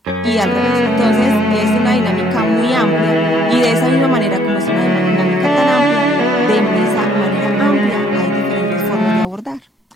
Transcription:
<<
  \new Staff \with { instrumentName = "Cello" } { \time 6/8 \key fis \minor \tempo 4. = 52 r8 b8 a4. fis8 | e2~ e8 r8 | fis4 d'4 b8 a8 | gis2 r8 a8 | }
  \new Staff \with { instrumentName = "Clean electric guitar" } { \time 6/8 \key fis \minor <fis, cis'>16 a16 cis'16 cis16 a16 fis16 <fis, cis'>16 a16 cis'16 cis16 a16 fis16 | <e e'>16 b16 e'16 gis16 b16 gis16 <e e'>16 b16 e'16 gis16 b16 gis16 | <d e'>16 a16 e'16 fis16 a16 fis16 <d e'>16 a16 e'16 fis16 a16 fis16 | <cis cis'>16 gis16 cis'16 fis16 gis16 fis16 <cis cis'>16 gis16 cis'16 eis8 eis16 | }
>>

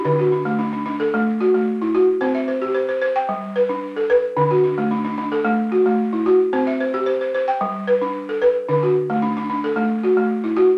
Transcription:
\new Staff \with { instrumentName = "Balafon" } { \time 4/4 \key d \mixolydian \tempo 4 = 111 << { d'16 fis'16 d'8 d'16 d'8 a'8. fis'8. e'8. | c''16 e''16 c''8 c''16 c''8 g''8 r16 b'8. a'8. | d'16 fis'16 d'8 d'16 d'8 a'8. fis'8. e'8. | c''16 e''16 c''8 c''16 c''8 g''8 r16 b'8. a'8. |
d'16 fis'8. d'16 d'8 a'8. fis'8. e'8. | } \\ { d8 r16 a8 r16 d'8 a8 r16 a8 r16 fis'8 | c'8 r16 g'8 r16 c''8 g8 r16 d'8 r16 b'8 | d8 r16 a8 r16 d'8 a8 r16 a8 r16 fis'8 | c'8 r16 g'8 r16 c''8 g8 r16 d'8 r16 b'8 |
d8 r16 a8 r16 d'8 a8 r16 a8 r16 fis'8 | } >> }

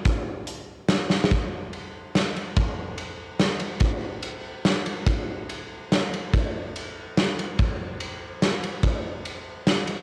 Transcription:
\new DrumStaff \with { instrumentName = "Drums" } \drummode { \time 3/4 \tempo 4 = 144 <hh bd>4 hh4 \tuplet 3/2 { <hh sn>16 r16 r16 sn16 r16 sn16 } | <bd cymr>4 cymr4 <cymr sn>8 cymr8 | <bd cymr>4 cymr4 <cymr sn>8 cymr8 | <bd cymr>4 cymr4 <cymr sn>8 cymr8 |
<bd cymr>4 cymr4 <cymr sn>8 cymr8 | <bd cymr>4 cymr4 <cymr sn>8 cymr8 | <bd cymr>4 cymr4 <cymr sn>8 cymr8 | <bd cymr>4 cymr4 <cymr sn>8 cymr8 | }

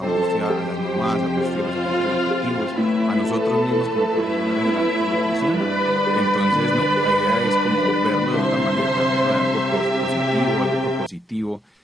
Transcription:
<<
  \new Staff \with { instrumentName = "Violin section" } { \time 6/8 \key a \minor \tempo 4. = 44 a''8 g''4 f''4. | e''8 a''4 e''4. | b''2. | c'''4. g''4. | }
  \new Staff \with { instrumentName = "Violin section" } { \time 6/8 \key a \minor c''2. | b'2. | d''2. | e''2. | }
  \new Staff \with { instrumentName = "Viola section" } { \time 6/8 \key a \minor a'8 g'4 f'4. | e'8 a'4 e'4. | b'2. | c''4. g'4. | }
  \new Staff \with { instrumentName = "Felt piano" } { \time 6/8 \key a \minor f,8 g'8 c8 g'8 c'8 g'8 | a,8 e'8 e8 e'8 b8 e'8 | g,8 g'8 d8 g'8 d'8 g'8 | c,8 g'8 g,8 g'8 c'8 g'8 | }
  \new Staff \with { instrumentName = "Harp" } { \time 6/8 \key a \minor <f, g c' g' c''>16 c16 c'16 g'16 c''16 g'16 c''16 g'16 c'16 c16 c'16 c16 | a,16 e16 b16 e'16 a'16 e'16 a'16 e'16 b16 e16 b16 e16 | g,16 d16 d'16 g'16 d''16 g'16 d''16 g'16 d'16 d16 d'16 d16 | c16 g16 c'16 g'16 e''16 g'16 e''16 g'16 c'16 g16 c'16 g16 | }
  \new Staff \with { instrumentName = "Cello section" } { \clef bass \time 6/8 \key a \minor f,2. | a,2. | g,2. | c2. | }
>>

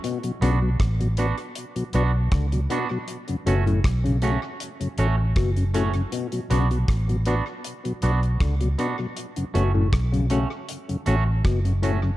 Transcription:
<<
  \new Staff \with { instrumentName = "Clean electric guitar" } { \time 4/4 \key fis \minor \tempo 4 = 79 r8 <b d' fis'>8 r8 <b d' fis'>8 r8 <b d' fis'>8 r8 <b d' fis'>8 | r8 <a cis' fis'>8 r8 <a cis' fis'>8 r8 <a cis' fis'>8 r8 <a cis' fis'>8 | r8 <b d' fis'>8 r8 <b d' fis'>8 r8 <b d' fis'>8 r8 <b d' fis'>8 | r8 <a cis' fis'>8 r8 <a cis' fis'>8 r8 <a cis' fis'>8 r8 <a cis' fis'>8 | }
  \new Staff \with { instrumentName = "Tonewheel organ" } { \time 4/4 \key fis \minor r8 <b d' fis'>8 r8 <b d' fis'>8 r8 <b d' fis'>8 r8 <b d' fis'>8 | r8 <a cis' fis'>8 r8 <a cis' fis'>8 r8 <a cis' fis'>8 r8 <a cis' fis'>8 | r8 <b d' fis'>8 r8 <b d' fis'>8 r8 <b d' fis'>8 r8 <b d' fis'>8 | r8 <a cis' fis'>8 r8 <a cis' fis'>8 r8 <a cis' fis'>8 r8 <a cis' fis'>8 | }
  \new Staff \with { instrumentName = "Tonewheel organ" } { \clef bass \time 4/4 \key fis \minor r16 <b, fis>16 r16 <b, fis>16 r16 <b, fis>16 r8. <b, fis>16 r8. <b, fis>16 r16 <b, fis>16 | r16 <fis, cis>16 r16 <fis, cis>16 r16 <fis, cis>16 r8. <fis, cis>16 r8. <fis, cis>16 r16 <fis, cis>16 | r16 <b, fis>16 r16 <b, fis>16 r16 <b, fis>16 r8. <b, fis>16 r8. <b, fis>16 r16 <b, fis>16 | r16 <fis, cis>16 r16 <fis, cis>16 r16 <fis, cis>16 r8. <fis, cis>16 r8. <fis, cis>16 r16 <fis, cis>16 | }
  \new Staff \with { instrumentName = "Clav" } { \clef bass \time 4/4 \key fis \minor b,16 r16 cis16 r2 r16 d16 r16 b,16 r16 | r8 b,16 a,16 r16 cis16 cis16 r4 r16 b,16 r16 a,16 r16 | b,16 r16 cis16 r2 r16 d16 r16 b,16 r16 | r8 b,16 a,16 r16 cis16 cis16 r4 r16 b,16 r16 a,16 r16 | }
  \new Staff \with { instrumentName = "Fingered electric bass" } { \clef bass \time 4/4 \key fis \minor r8 b,,8 a,,8. r8. b,,8 cis,8 r8 | r8 fis,,8 b,,8. r8. a,,8 fis,,4 | r8 b,,8 a,,8. r8. b,,8 cis,8 r8 | r8 fis,,8 b,,8. r8. a,,8 fis,,4 | }
  \new DrumStaff \with { instrumentName = "Drums" } \drummode { \time 4/4 hh16 hh16 hh8 <hh bd ss>16 hh16 hh16 hh16 hh16 hh16 hh8 <hh bd ss>16 hh16 hh8 | hh16 hh16 hh16 hh16 <hh bd ss>16 hh16 hh8 hh16 hh16 hh8 <hh bd ss>16 hh16 hh16 hh16 | hh16 hh16 hh16 hh16 <hh bd ss>16 hh16 hh8 hh16 hh16 hh16 hh16 <hh bd ss>16 hh16 hh8 | hh16 hh16 hh8 <hh bd ss>16 hh16 hh8 hh16 hh16 hh8 <hh bd ss>16 hh16 hh8 | }
>>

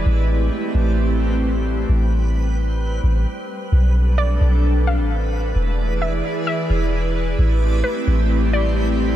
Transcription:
<<
  \new Staff \with { instrumentName = "Synth pluck" } { \time 4/4 \key a \minor \tempo 4 = 131 r1 | r1 | r4 d''4. f''4. | r4 e''4 e''2 |
r4 b'4. d''4. | }
  \new Staff \with { instrumentName = "Analog synth pad" } { \time 4/4 \key a \minor << { <a c' g' b'>1~ | <a c' g' b'>2. r4 | <d' a' b'>1 | <e gis' d''>1 |
<a c' g'>1 | } \\ { e'1~ | e'2. r4 | r1 | e'1~ |
e'1 | } >> }
  \new Staff \with { instrumentName = "Synth texture" } { \time 4/4 \key a \minor <g c' b'>1~ | <g c' b'>1 | <a d' b'>1 | <gis e' d''>1 |
<g c' b''>1 | }
  \new Staff \with { instrumentName = "808-style bass" } { \clef bass \time 4/4 \key a \minor a,,4 r8 a,,2~ a,,8 | a,,2~ a,,8 a,,8 r4 | b,,4. b,,4~ b,,16 a,,4~ a,,16 | e,,4. r4 e,,4. |
a,,4 r8 a,,2~ a,,8 | }
>>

